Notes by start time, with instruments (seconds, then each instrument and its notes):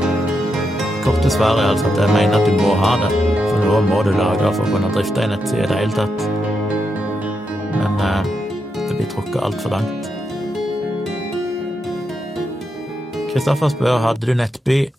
Already playing: bass clarinet F2, grand piano G#3 D#4 F4 C5, five-string banjo D#4, ambient pad G#4 F5 D#6
0.01 nylon-string guitar F2 C3 D#3 G#3 C4 G#4, five-string banjo D#3
0.27 five-string banjo C4, steel-string acoustic guitar G#4
0.39 nylon-string guitar D#3 G#3 C4 G#4
0.52 nylon-string guitar F2 C3 D#3 G#3 C4 G#4, bass clarinet F2, five-string banjo G#3, steel-string acoustic guitar A#4
0.65 nylon-string guitar D#3 G#3 C4 G#4
0.78 bass clarinet G#2, nylon-string guitar D#3 G#3 C4 G#4, five-string banjo C4, steel-string acoustic guitar C5
1.05 bass clarinet D#2, five-string banjo G#3, steel-string acoustic guitar G#4
1.17 nylon-string guitar D#3 G#3 C4 G#4
1.29 bass clarinet F2, grand piano G#3 D#4 F4 D#5, five-string banjo C4
1.42 nylon-string guitar D#3 G#3 C4 G#4
1.55 nylon-string guitar F2 C3 D#3 G#3 C4 G#4, bass clarinet F2, five-string banjo D#4
1.81 bass clarinet G2, nylon-string guitar D#3 G#3 C4 G#4, five-string banjo C4
1.94 nylon-string guitar D#3 G#3 C4 G#4
2.06 nylon-string guitar G#2 D#3 G#3 C4 D#4 G#4, bass clarinet G#2, five-string banjo D#3, grand piano G#3 C4 D#4 C5, ambient pad C5 G#5
2.34 five-string banjo C4, steel-string acoustic guitar G#4
2.45 nylon-string guitar G#3 C4 D#4 G#4
2.58 bass clarinet G2, nylon-string guitar G#2 D#3 G#3 C4 D#4 G#4, five-string banjo G#3, steel-string acoustic guitar A#4
2.71 nylon-string guitar G#3 C4 D#4 G#4
2.83 bass clarinet F2, nylon-string guitar G#3 C4 D#4 G#4, five-string banjo C4, steel-string acoustic guitar A#4
3.09 bass clarinet D#2, five-string banjo G#3, steel-string acoustic guitar G#4
3.23 nylon-string guitar G#3 C4 D#4 G#4
3.35 bass clarinet G#2, grand piano G#3 C4 D#4 D#5, five-string banjo C4
3.61 nylon-string guitar G#2 D#3 G#3 C4 D#4 G#4, five-string banjo D#4
3.86 bass clarinet G2, nylon-string guitar G#3 C4 D#4 G#4, five-string banjo C4
3.99 nylon-string guitar G#3 C4 D#4 G#4
4.11 nylon-string guitar G#2 D#3 G#3 C4 D#4 G#4, bass clarinet G#2, five-string banjo D#3, grand piano G#3 D#4 C5
4.37 grand piano G#3 D#4 D#5, nylon-string guitar G#3 C4 D#4, five-string banjo G#3
4.41 nylon-string guitar G#4
4.51 nylon-string guitar G#3 C4 D#4 G#4
4.64 nylon-string guitar G#2 D#3 G#3 C4 D#4 G#4, five-string banjo D#4
4.89 bass clarinet C3, nylon-string guitar G#3 C4 D#4 G#4, five-string banjo C4
5.02 nylon-string guitar G#3 C4 D#4 G#4
5.15 nylon-string guitar G#3 C4 D#4 G#4, five-string banjo G#3
5.41 bass clarinet C3, nylon-string guitar G#3 C4 D#4 G#4, five-string banjo D#4
5.53 nylon-string guitar G#3 C4 D#4 G#4
5.66 nylon-string guitar G#2 D#3 G#3 C4 D#4 G#4, five-string banjo C4
5.79 nylon-string guitar G#3 C4 D#4 G#4
5.91 grand piano G#3 D#4 G#4, nylon-string guitar G#3 C4 D#4, five-string banjo G#3
5.95 nylon-string guitar G#4
6.17 nylon-string guitar G#2 D#3 G#3 C4 D#4 G#4, bass clarinet G#2, five-string banjo D#3, grand piano G#3 D#4 C5
6.43 grand piano G#3 D#4 C5, nylon-string guitar G#3 C4 D#4 G#4, five-string banjo G#3
6.56 nylon-string guitar G#3 C4 D#4 G#4
6.69 nylon-string guitar G#2 D#3 G#3 C4 D#4 G#4, five-string banjo D#4
6.95 bass clarinet G#2, nylon-string guitar G#3 C4 D#4 G#4, five-string banjo C4
7.08 nylon-string guitar G#3 C4 D#4 G#4
7.21 nylon-string guitar G#3 C4 D#4 G#4, five-string banjo G#3
7.46 bass clarinet G2, nylon-string guitar G#3 C4 D#4 G#4, five-string banjo D#4
7.59 nylon-string guitar G#3 C4 D#4 G#4, grand piano D#5 G5
7.72 nylon-string guitar G#2 D#3 G#3 C4 D#4 G#4, bass clarinet G#2, five-string banjo C4, grand piano F5 G#5
7.85 nylon-string guitar G#3 C4 D#4 G#4, grand piano G#5 C6
7.97 bass clarinet D#2, nylon-string guitar G#3 C4 D#4 G#4, five-string banjo G#3, steel-string acoustic guitar A#4, grand piano G5 A#5
8.11 grand piano F5 G#5
8.23 nylon-string guitar C#3 F3 G#3 C#4 F4, steel-string acoustic guitar G#4
8.36 nylon-string guitar G#3 C#4 F4
8.50 steel-string acoustic guitar F4
8.62 nylon-string guitar G#3 C#4 F4
8.74 nylon-string guitar C#3 F3 G#3 C#4 F4, steel-string acoustic guitar G#4
9.00 nylon-string guitar F3 G#3 C#4 F4, steel-string acoustic guitar G4
9.13 nylon-string guitar G#3 C#4 F4
9.26 steel-string acoustic guitar F4
9.39 nylon-string guitar G#3 C#4 F4
9.51 nylon-string guitar F3 G#3 C#4 F4, steel-string acoustic guitar D#4
9.65 nylon-string guitar G#3 C#4 F4
9.78 nylon-string guitar C#3 F3 G#3 C#4 F4, steel-string acoustic guitar C#4
10.03 nylon-string guitar F3 G#3 C#4 F4, steel-string acoustic guitar D#4
10.16 nylon-string guitar G#3 C#4 F4
10.29 nylon-string guitar C#3 F3 G#3 C#4 F4, steel-string acoustic guitar F4
10.41 nylon-string guitar G#3 C#4 F4
10.55 steel-string acoustic guitar G#4
10.68 nylon-string guitar G#3 C#4 F4
10.81 nylon-string guitar C#3 F3 G#3 C#4 F4
11.06 nylon-string guitar F3 G#3 C#4 F4, steel-string acoustic guitar G4
11.20 nylon-string guitar G#3 C#4 F4
11.32 steel-string acoustic guitar F4
11.45 nylon-string guitar G#3 C#4 F4
11.59 nylon-string guitar F3 G#3 C#4 F4
11.71 nylon-string guitar G#3 C#4 F4
11.84 nylon-string guitar C#3 F3 G#3 C#4 F4, steel-string acoustic guitar F4
12.09 nylon-string guitar F3 G#3 C#4 F4, steel-string acoustic guitar D#4
12.21 nylon-string guitar G#3 C#4 F4
12.35 nylon-string guitar D#3 A#3 D#4 G#4, steel-string acoustic guitar F4
12.47 nylon-string guitar A#3 D#4 G#4
12.61 steel-string acoustic guitar G4
12.74 nylon-string guitar A#3 D#4 G#4
12.87 nylon-string guitar D#3 A#3 D#4 G#4
13.13 nylon-string guitar D#3 A#3 D#4 G#4, steel-string acoustic guitar G#4
13.25 nylon-string guitar A#3 D#4 G#4
13.38 steel-string acoustic guitar A#4
13.51 nylon-string guitar A#3 D#4 G#4
13.64 nylon-string guitar D#3 A#3 D#4 G#4
13.77 nylon-string guitar A#3 D#4 G#4
13.89 nylon-string guitar D#3 A#3 D#4 G#4